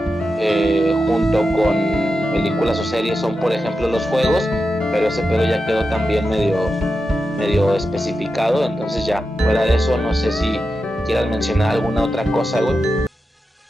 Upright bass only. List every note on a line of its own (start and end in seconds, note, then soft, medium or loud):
0.06 0.31 F2 medium
0.63 1.13 D2 medium
1.22 1.34 A1 medium
1.50 1.62 D3 medium
1.64 1.89 D3 medium
1.93 2.30 D3 medium
2.36 2.49 G2 medium
2.66 2.90 F2 medium
3.80 4.04 D2 medium
4.24 4.36 D2 medium
4.53 4.94 F2 medium
4.94 5.19 D2 medium
5.23 5.48 F2 medium
5.80 6.30 D2 medium
6.38 6.50 A1 medium
6.67 6.79 D3 medium
6.81 7.05 D3 loud
7.09 7.46 D3 medium
7.53 7.65 G2 medium
7.82 8.06 F2 medium
8.97 9.21 D2 medium
9.40 9.52 D2 medium
9.68 10.05 D2 medium
10.11 10.35 D2 medium
10.40 10.64 D2 medium
10.98 11.47 D2 medium
11.55 11.67 G2 medium
11.83 11.95 D3 medium
11.97 12.22 D3 medium
12.26 12.63 D3 medium
12.69 12.81 E2 medium
12.98 13.07 D2 medium